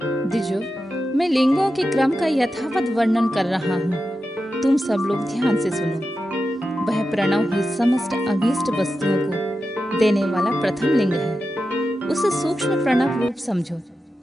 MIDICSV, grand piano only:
0, 0, Header, 1, 2, 480
1, 0, Start_track
1, 0, Key_signature, -2, "major"
1, 0, Tempo, 600000
1, 13, Time_signature, 3, 2, 24, 8
1, 10627, End_track
2, 0, Start_track
2, 0, Title_t, "Grand piano"
2, 0, Program_c, 0, 0
2, 14, Note_on_c, 0, 50, 72
2, 169, Note_off_c, 0, 50, 0
2, 253, Note_on_c, 0, 53, 49
2, 409, Note_off_c, 0, 53, 0
2, 610, Note_on_c, 0, 55, 51
2, 768, Note_off_c, 0, 55, 0
2, 1216, Note_on_c, 0, 50, 53
2, 1370, Note_off_c, 0, 50, 0
2, 1454, Note_on_c, 0, 50, 67
2, 1609, Note_off_c, 0, 50, 0
2, 1696, Note_on_c, 0, 55, 52
2, 1850, Note_off_c, 0, 55, 0
2, 2054, Note_on_c, 0, 57, 52
2, 2209, Note_off_c, 0, 57, 0
2, 2650, Note_on_c, 0, 50, 49
2, 2808, Note_off_c, 0, 50, 0
2, 2891, Note_on_c, 0, 50, 61
2, 3048, Note_off_c, 0, 50, 0
2, 3137, Note_on_c, 0, 55, 46
2, 3290, Note_off_c, 0, 55, 0
2, 3495, Note_on_c, 0, 57, 56
2, 3649, Note_off_c, 0, 57, 0
2, 4093, Note_on_c, 0, 50, 60
2, 4249, Note_off_c, 0, 50, 0
2, 4333, Note_on_c, 0, 50, 66
2, 4489, Note_off_c, 0, 50, 0
2, 4572, Note_on_c, 0, 53, 53
2, 4729, Note_off_c, 0, 53, 0
2, 4930, Note_on_c, 0, 55, 57
2, 5088, Note_off_c, 0, 55, 0
2, 5292, Note_on_c, 0, 53, 62
2, 5449, Note_off_c, 0, 53, 0
2, 5534, Note_on_c, 0, 50, 66
2, 5689, Note_off_c, 0, 50, 0
2, 5773, Note_on_c, 0, 50, 82
2, 5929, Note_off_c, 0, 50, 0
2, 6013, Note_on_c, 0, 53, 60
2, 6169, Note_off_c, 0, 53, 0
2, 6374, Note_on_c, 0, 55, 60
2, 6529, Note_off_c, 0, 55, 0
2, 6732, Note_on_c, 0, 53, 66
2, 6889, Note_off_c, 0, 53, 0
2, 6971, Note_on_c, 0, 50, 67
2, 7128, Note_off_c, 0, 50, 0
2, 7207, Note_on_c, 0, 50, 87
2, 7367, Note_off_c, 0, 50, 0
2, 7453, Note_on_c, 0, 55, 60
2, 7609, Note_off_c, 0, 55, 0
2, 7811, Note_on_c, 0, 57, 66
2, 7968, Note_off_c, 0, 57, 0
2, 8169, Note_on_c, 0, 55, 66
2, 8328, Note_off_c, 0, 55, 0
2, 8412, Note_on_c, 0, 50, 70
2, 8568, Note_off_c, 0, 50, 0
2, 8651, Note_on_c, 0, 50, 83
2, 8808, Note_off_c, 0, 50, 0
2, 8894, Note_on_c, 0, 55, 64
2, 9049, Note_off_c, 0, 55, 0
2, 9253, Note_on_c, 0, 57, 63
2, 9409, Note_off_c, 0, 57, 0
2, 9612, Note_on_c, 0, 55, 67
2, 9769, Note_off_c, 0, 55, 0
2, 9852, Note_on_c, 0, 50, 70
2, 10009, Note_off_c, 0, 50, 0
2, 10094, Note_on_c, 0, 50, 79
2, 10249, Note_off_c, 0, 50, 0
2, 10332, Note_on_c, 0, 53, 54
2, 10451, Note_on_c, 0, 48, 78
2, 10489, Note_off_c, 0, 53, 0
2, 10608, Note_off_c, 0, 48, 0
2, 10627, End_track
0, 0, End_of_file